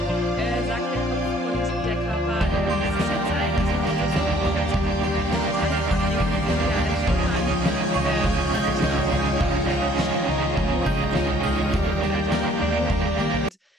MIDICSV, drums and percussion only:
0, 0, Header, 1, 2, 480
1, 0, Start_track
1, 0, Key_signature, -3, "major"
1, 0, Tempo, 582524
1, 68, Time_signature, 4, 2, 24, 8
1, 11112, End_track
2, 0, Start_track
2, 0, Title_t, "Drums"
2, 1986, Note_on_c, 9, 36, 108
2, 1989, Note_on_c, 9, 43, 109
2, 1989, Note_on_c, 9, 54, 65
2, 2069, Note_off_c, 9, 36, 0
2, 2072, Note_off_c, 9, 43, 0
2, 2072, Note_off_c, 9, 54, 0
2, 2227, Note_on_c, 9, 54, 64
2, 2309, Note_off_c, 9, 54, 0
2, 2347, Note_on_c, 9, 43, 64
2, 2430, Note_off_c, 9, 43, 0
2, 2466, Note_on_c, 9, 54, 92
2, 2468, Note_on_c, 9, 38, 121
2, 2549, Note_off_c, 9, 54, 0
2, 2551, Note_off_c, 9, 38, 0
2, 2945, Note_on_c, 9, 43, 65
2, 2945, Note_on_c, 9, 54, 60
2, 2948, Note_on_c, 9, 36, 90
2, 3028, Note_off_c, 9, 43, 0
2, 3028, Note_off_c, 9, 54, 0
2, 3030, Note_off_c, 9, 36, 0
2, 3186, Note_on_c, 9, 54, 68
2, 3268, Note_off_c, 9, 54, 0
2, 3308, Note_on_c, 9, 43, 64
2, 3391, Note_off_c, 9, 43, 0
2, 3427, Note_on_c, 9, 38, 106
2, 3427, Note_on_c, 9, 54, 85
2, 3509, Note_off_c, 9, 38, 0
2, 3509, Note_off_c, 9, 54, 0
2, 3545, Note_on_c, 9, 43, 60
2, 3628, Note_off_c, 9, 43, 0
2, 3666, Note_on_c, 9, 43, 70
2, 3666, Note_on_c, 9, 54, 76
2, 3748, Note_off_c, 9, 43, 0
2, 3748, Note_off_c, 9, 54, 0
2, 3907, Note_on_c, 9, 43, 107
2, 3907, Note_on_c, 9, 54, 64
2, 3908, Note_on_c, 9, 36, 108
2, 3990, Note_off_c, 9, 36, 0
2, 3990, Note_off_c, 9, 43, 0
2, 3990, Note_off_c, 9, 54, 0
2, 4149, Note_on_c, 9, 54, 66
2, 4231, Note_off_c, 9, 54, 0
2, 4266, Note_on_c, 9, 43, 69
2, 4349, Note_off_c, 9, 43, 0
2, 4386, Note_on_c, 9, 54, 97
2, 4388, Note_on_c, 9, 38, 125
2, 4469, Note_off_c, 9, 54, 0
2, 4470, Note_off_c, 9, 38, 0
2, 4869, Note_on_c, 9, 43, 60
2, 4869, Note_on_c, 9, 54, 62
2, 4871, Note_on_c, 9, 36, 89
2, 4952, Note_off_c, 9, 43, 0
2, 4952, Note_off_c, 9, 54, 0
2, 4953, Note_off_c, 9, 36, 0
2, 5108, Note_on_c, 9, 54, 71
2, 5110, Note_on_c, 9, 36, 95
2, 5191, Note_off_c, 9, 54, 0
2, 5192, Note_off_c, 9, 36, 0
2, 5229, Note_on_c, 9, 43, 63
2, 5311, Note_off_c, 9, 43, 0
2, 5345, Note_on_c, 9, 38, 104
2, 5345, Note_on_c, 9, 54, 83
2, 5427, Note_off_c, 9, 38, 0
2, 5427, Note_off_c, 9, 54, 0
2, 5466, Note_on_c, 9, 43, 67
2, 5548, Note_off_c, 9, 43, 0
2, 5586, Note_on_c, 9, 43, 73
2, 5586, Note_on_c, 9, 54, 74
2, 5669, Note_off_c, 9, 43, 0
2, 5669, Note_off_c, 9, 54, 0
2, 5827, Note_on_c, 9, 43, 113
2, 5827, Note_on_c, 9, 54, 65
2, 5830, Note_on_c, 9, 36, 107
2, 5909, Note_off_c, 9, 43, 0
2, 5909, Note_off_c, 9, 54, 0
2, 5912, Note_off_c, 9, 36, 0
2, 6066, Note_on_c, 9, 54, 64
2, 6148, Note_off_c, 9, 54, 0
2, 6186, Note_on_c, 9, 43, 61
2, 6268, Note_off_c, 9, 43, 0
2, 6306, Note_on_c, 9, 54, 101
2, 6308, Note_on_c, 9, 38, 119
2, 6389, Note_off_c, 9, 54, 0
2, 6390, Note_off_c, 9, 38, 0
2, 6787, Note_on_c, 9, 43, 62
2, 6787, Note_on_c, 9, 54, 69
2, 6791, Note_on_c, 9, 36, 89
2, 6869, Note_off_c, 9, 43, 0
2, 6869, Note_off_c, 9, 54, 0
2, 6873, Note_off_c, 9, 36, 0
2, 7027, Note_on_c, 9, 54, 70
2, 7109, Note_off_c, 9, 54, 0
2, 7150, Note_on_c, 9, 43, 61
2, 7232, Note_off_c, 9, 43, 0
2, 7269, Note_on_c, 9, 38, 110
2, 7269, Note_on_c, 9, 54, 88
2, 7351, Note_off_c, 9, 54, 0
2, 7352, Note_off_c, 9, 38, 0
2, 7392, Note_on_c, 9, 43, 57
2, 7474, Note_off_c, 9, 43, 0
2, 7510, Note_on_c, 9, 43, 69
2, 7510, Note_on_c, 9, 54, 77
2, 7593, Note_off_c, 9, 43, 0
2, 7593, Note_off_c, 9, 54, 0
2, 7751, Note_on_c, 9, 36, 107
2, 7752, Note_on_c, 9, 43, 104
2, 7752, Note_on_c, 9, 54, 63
2, 7834, Note_off_c, 9, 36, 0
2, 7834, Note_off_c, 9, 43, 0
2, 7834, Note_off_c, 9, 54, 0
2, 7993, Note_on_c, 9, 54, 62
2, 8075, Note_off_c, 9, 54, 0
2, 8230, Note_on_c, 9, 54, 99
2, 8232, Note_on_c, 9, 38, 123
2, 8312, Note_off_c, 9, 54, 0
2, 8314, Note_off_c, 9, 38, 0
2, 8711, Note_on_c, 9, 43, 63
2, 8711, Note_on_c, 9, 54, 61
2, 8713, Note_on_c, 9, 36, 90
2, 8793, Note_off_c, 9, 43, 0
2, 8793, Note_off_c, 9, 54, 0
2, 8795, Note_off_c, 9, 36, 0
2, 8952, Note_on_c, 9, 36, 94
2, 8953, Note_on_c, 9, 54, 70
2, 9035, Note_off_c, 9, 36, 0
2, 9035, Note_off_c, 9, 54, 0
2, 9071, Note_on_c, 9, 43, 61
2, 9153, Note_off_c, 9, 43, 0
2, 9191, Note_on_c, 9, 38, 103
2, 9191, Note_on_c, 9, 54, 84
2, 9273, Note_off_c, 9, 54, 0
2, 9274, Note_off_c, 9, 38, 0
2, 9315, Note_on_c, 9, 43, 62
2, 9398, Note_off_c, 9, 43, 0
2, 9436, Note_on_c, 9, 43, 76
2, 9436, Note_on_c, 9, 54, 72
2, 9518, Note_off_c, 9, 43, 0
2, 9518, Note_off_c, 9, 54, 0
2, 9672, Note_on_c, 9, 36, 103
2, 9673, Note_on_c, 9, 43, 116
2, 9673, Note_on_c, 9, 54, 64
2, 9754, Note_off_c, 9, 36, 0
2, 9756, Note_off_c, 9, 43, 0
2, 9756, Note_off_c, 9, 54, 0
2, 9915, Note_on_c, 9, 54, 67
2, 9997, Note_off_c, 9, 54, 0
2, 10150, Note_on_c, 9, 54, 103
2, 10151, Note_on_c, 9, 38, 126
2, 10232, Note_off_c, 9, 54, 0
2, 10234, Note_off_c, 9, 38, 0
2, 10629, Note_on_c, 9, 36, 89
2, 10629, Note_on_c, 9, 43, 65
2, 10629, Note_on_c, 9, 54, 68
2, 10711, Note_off_c, 9, 36, 0
2, 10711, Note_off_c, 9, 43, 0
2, 10711, Note_off_c, 9, 54, 0
2, 10869, Note_on_c, 9, 54, 69
2, 10952, Note_off_c, 9, 54, 0
2, 10990, Note_on_c, 9, 43, 64
2, 11073, Note_off_c, 9, 43, 0
2, 11112, End_track
0, 0, End_of_file